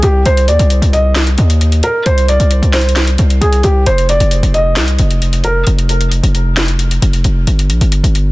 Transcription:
0.03 808-style bass C2, felt piano G4, closed hi-hat
0.26 808-style bass C2, felt piano C5, closed hi-hat
0.37 closed hi-hat
0.48 808-style bass D#2, felt piano D5, closed hi-hat
0.59 808-style bass C2, closed hi-hat
0.70 closed hi-hat
0.82 808-style bass C2, closed hi-hat
0.93 felt piano D#5, closed hi-hat
1.16 snare, clap, closed hi-hat
1.27 closed hi-hat
1.38 808-style bass D#2, closed hi-hat
1.50 closed hi-hat
1.61 closed hi-hat
1.72 closed hi-hat
1.83 felt piano A#4, closed hi-hat
2.06 808-style bass C2, felt piano C5, closed hi-hat
2.18 closed hi-hat
2.28 felt piano D5, closed hi-hat
2.40 808-style bass C2, closed hi-hat
2.51 closed hi-hat
2.62 808-style bass C2, closed hi-hat
2.74 felt piano C5, snare, clap, closed hi-hat, open hi-hat
2.81 closed hi-hat
2.89 closed hi-hat
2.96 snare, clap, closed hi-hat
3.07 closed hi-hat
3.18 808-style bass C2, closed hi-hat
3.30 closed hi-hat
3.41 808-style bass C2, felt piano G#4, closed hi-hat
3.53 closed hi-hat
3.63 808-style bass C2, felt piano G4, closed hi-hat
3.86 808-style bass F1, felt piano C5, closed hi-hat
3.98 closed hi-hat
4.09 felt piano D5, closed hi-hat
4.20 808-style bass F1, closed hi-hat
4.31 closed hi-hat
4.43 808-style bass F1, closed hi-hat
4.54 felt piano D#5, closed hi-hat
4.77 808-style bass C2, snare, clap, closed hi-hat
4.88 closed hi-hat
4.99 808-style bass F1, closed hi-hat
5.11 closed hi-hat
5.22 closed hi-hat
5.33 closed hi-hat
5.44 felt piano A#4, closed hi-hat
5.67 808-style bass F1, closed hi-hat
5.79 closed hi-hat
5.89 closed hi-hat
6.01 closed hi-hat
6.12 closed hi-hat
6.23 808-style bass F1, closed hi-hat
6.35 closed hi-hat
6.57 snare, clap, closed hi-hat
6.68 closed hi-hat
6.79 closed hi-hat
6.91 closed hi-hat
7.02 808-style bass F1, closed hi-hat
7.13 closed hi-hat
7.24 808-style bass F1, closed hi-hat
7.47 808-style bass G1, closed hi-hat
7.59 closed hi-hat
7.70 808-style bass A#1, closed hi-hat
7.81 808-style bass G1, closed hi-hat
7.92 closed hi-hat
8.04 808-style bass G1, closed hi-hat
8.15 closed hi-hat

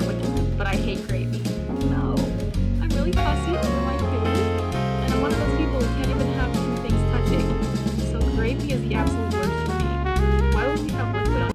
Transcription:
Already playing: upright bass A#1, saxophone section A#3 D#4 C#5
0.00 steel-string acoustic guitar A#2 F3 G#3 C#4, snare, hi-hat pedal, ride
0.22 grand piano F3 A#3 C4 C#4 G#4, snare, ride
0.36 upright bass F1, steel-string acoustic guitar A#2 F3 G#3 C#4, ride
0.72 steel-string acoustic guitar A#2 F3 G#3 C#4, snare, hi-hat pedal, ride
0.95 muted upright bass stroke, snare, ride
1.09 upright bass A#1, steel-string acoustic guitar A#2 F3 G#3 C#4, ride
1.32 snare
1.45 steel-string acoustic guitar A#2 F3 G#3 C#4, snare, hi-hat pedal, ride
1.57 upright bass C#2
1.69 upright bass F2, grand piano F3 A#3 C4 C#4 G#4
1.81 upright bass F1, steel-string acoustic guitar A#2 F3 G#3 C#4, ride
2.05 grand piano F3 A#3 C4 C#4 G#4
2.17 steel-string acoustic guitar A#2 F3 G#3 C#4, snare, hi-hat pedal, ride
2.30 upright bass G#1
2.40 upright bass F1, ride
2.54 upright bass F#1, steel-string acoustic guitar F#2 F3 A#3 C#4, ride
2.90 steel-string acoustic guitar F#2 F3 A#3 C#4, snare, hi-hat pedal, ride
3.13 upright bass G1, saxophone section F#4, kick, ride
3.17 saxophone section C#4 A#4 F5
3.27 upright bass C#2, steel-string acoustic guitar F#2 F3 A#3 C#4
3.52 saxophone section C4 F4 G#4 D#5
3.62 steel-string acoustic guitar F#2 F3 A#3 C#4, saxophone section A#3 F4 F#4 C#5, snare, hi-hat pedal, ride
3.99 upright bass F2, saxophone section D#3 A3 C4 G#4, steel-string acoustic guitar F3 A3 D#4 G#4, ride
4.22 saxophone section D#3 C4 G#4 A4, grand piano F3 A3 C4 D#4 F4
4.35 steel-string acoustic guitar F3 A3 D#4 G#4, snare, hi-hat pedal, ride
4.58 saxophone section D#3 A3 C4 G#4, ride
4.72 upright bass C2, steel-string acoustic guitar F3 A3 D#4 G#4, saxophone section A3 C4 D#4 F4, ride
5.08 saxophone section D#3 G#3 C4 A4, grand piano F3 A3 C4 D#4 F4, steel-string acoustic guitar F3 A3 D#4 G#4, snare, hi-hat pedal, ride
5.20 upright bass D#2
5.30 upright bass A1, saxophone section G#3 C#4 F4 A#4, snare, ride
5.44 upright bass A#1, steel-string acoustic guitar A#2 F3 G#3 C#4, grand piano F3 A#3 C4 C#4 G#4
5.80 steel-string acoustic guitar A#2 F3 G#3 C#4, saxophone section G#3 C#4 F4 C5, snare, hi-hat pedal, ride
6.03 upright bass B1, grand piano F3 A#3 C#4 G#4 C5, ride
6.12 saxophone section A4
6.17 upright bass F1, steel-string acoustic guitar A#2 F3 G#3 C#4, saxophone section G#3 C#4 F4 A#4, snare
6.40 kick
6.53 steel-string acoustic guitar A#2 F3 G#3 C#4, saxophone section F3 A#3 C#4 G#4, snare, hi-hat pedal, ride
6.76 ride
6.89 upright bass F1, saxophone section D#3 C4 G#4 A4, steel-string acoustic guitar F3 A3 D#4 G#4, ride
7.25 steel-string acoustic guitar F3 A3 D#4 G#4, grand piano F3 A3 C4 D#4 G#4, snare, hi-hat pedal
7.38 snare
7.50 mid tom
7.62 upright bass C2, steel-string acoustic guitar F3 A3 D#4 G#4, snare
7.74 snare
7.86 snare
7.97 steel-string acoustic guitar F3 A3 D#4 G#4, snare, hi-hat pedal
8.20 grand piano F3 A#3 C4 C#4 G#4, kick, crash
8.34 upright bass A#1, steel-string acoustic guitar A#2 G#3 C#4 F4
8.46 snare
8.59 snare
8.70 upright bass C#2, steel-string acoustic guitar A#2 G#3 C#4 F4, hi-hat pedal, ride
8.93 grand piano F3 A#3 C4 C#4 G#4, trumpet E4
9.06 upright bass F2, steel-string acoustic guitar A#2 G#3 C#4 F4, ride
9.11 trumpet F4
9.30 trumpet G#4, snare
9.43 upright bass D#2, steel-string acoustic guitar A#2 G#3 C#4 F4, trumpet A#4, hi-hat pedal, ride
9.56 snare
9.66 trumpet F#4, snare, ride
9.80 upright bass C#2, steel-string acoustic guitar A#2 G#3 C#4 F4, trumpet F4, ride
10.05 trumpet F#4
10.16 upright bass C2, steel-string acoustic guitar A#2 G#3 C#4 F4, trumpet G#4, hi-hat pedal, ride
10.39 trumpet A#4, ride
10.52 upright bass A#1, steel-string acoustic guitar A#2 G#3 C#4 F4, ride
10.57 trumpet G#4
10.75 trumpet C4, snare
10.88 upright bass G#1, steel-string acoustic guitar A#2 G#3 C#4 F4, hi-hat pedal, ride
10.93 trumpet F4
11.14 trumpet G#4
11.25 upright bass A#1, steel-string acoustic guitar A#2 G#3 C#4 F4, ride
11.29 trumpet A#4
11.37 upright bass G#1
11.47 grand piano F3 A#3 C4 C#4, snare

